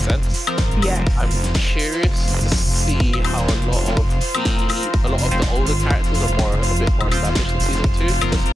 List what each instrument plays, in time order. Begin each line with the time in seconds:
Already playing: string section F4 C5 F5
0.09 wobble bass F1, kick, closed hi-hat
0.23 snare, closed hi-hat
0.33 snare, closed hi-hat, open hi-hat
0.47 synth stab F3 C4 A#4, closed hi-hat, high woodblock
0.57 wobble bass G#1, kick, snare, closed hi-hat
0.71 closed hi-hat
0.82 wobble bass F1, closed hi-hat, open hi-hat, high woodblock
0.96 closed hi-hat
1.07 kick, closed hi-hat
1.20 wobble bass G#1, closed hi-hat
1.31 wobble bass F1, closed hi-hat, open hi-hat
1.44 snare, closed hi-hat
1.54 kick, snare, closed hi-hat
1.68 closed hi-hat
1.79 closed hi-hat, open hi-hat
1.92 snare, closed hi-hat
2.03 wobble bass F1, kick, closed hi-hat
2.17 snare, closed hi-hat
2.28 snare, closed hi-hat, open hi-hat
2.41 wobble bass F1, closed hi-hat
2.52 kick, snare, closed hi-hat
2.65 wobble bass F1, closed hi-hat
2.76 closed hi-hat, open hi-hat
2.89 closed hi-hat
3.00 wobble bass G#1, kick, closed hi-hat
3.13 wobble bass D#1, closed hi-hat, high woodblock
3.24 synth stab F3 C4 C5, closed hi-hat, open hi-hat, high woodblock
3.37 snare, closed hi-hat
3.48 wobble bass F1, kick, snare, closed hi-hat
3.62 closed hi-hat
3.72 wobble bass F1, closed hi-hat, open hi-hat
3.86 snare, closed hi-hat
3.97 wobble bass F1, kick, closed hi-hat
4.10 snare, closed hi-hat
4.21 snare, closed hi-hat, open hi-hat
4.34 synth stab F3 C4 A#4, closed hi-hat, high woodblock
4.45 kick, snare, closed hi-hat
4.59 closed hi-hat
4.69 closed hi-hat, open hi-hat, high woodblock
4.83 closed hi-hat
4.94 wobble bass G#1, kick, closed hi-hat
5.07 wobble bass F1, closed hi-hat
5.18 closed hi-hat, open hi-hat
5.31 wobble bass F1, synth stab F3 C4 C5, snare, closed hi-hat
5.42 kick, snare, closed hi-hat
5.56 wobble bass G#1, closed hi-hat
5.66 closed hi-hat, open hi-hat
5.80 snare, closed hi-hat
5.90 wobble bass F1, kick, closed hi-hat
6.04 snare, closed hi-hat
6.14 snare, closed hi-hat, open hi-hat
6.28 wobble bass F1, closed hi-hat
6.39 kick, snare, closed hi-hat
6.52 wobble bass F1, closed hi-hat
6.63 closed hi-hat, open hi-hat
6.76 closed hi-hat
6.87 wobble bass G#1, kick, closed hi-hat
7.00 wobble bass D#1, closed hi-hat, high woodblock
7.12 synth stab F3 C4 C5, closed hi-hat, open hi-hat, high woodblock
7.25 snare, closed hi-hat
7.35 wobble bass F1, kick, snare, closed hi-hat
7.49 closed hi-hat
7.60 wobble bass F1, closed hi-hat, open hi-hat
7.73 snare, closed hi-hat
7.84 wobble bass F1, kick, closed hi-hat
7.97 snare, closed hi-hat
8.08 wobble bass F1, snare, closed hi-hat, open hi-hat
8.21 wobble bass F1, synth stab F3 C4 A#4, closed hi-hat, high woodblock
8.32 kick, snare, closed hi-hat
8.46 closed hi-hat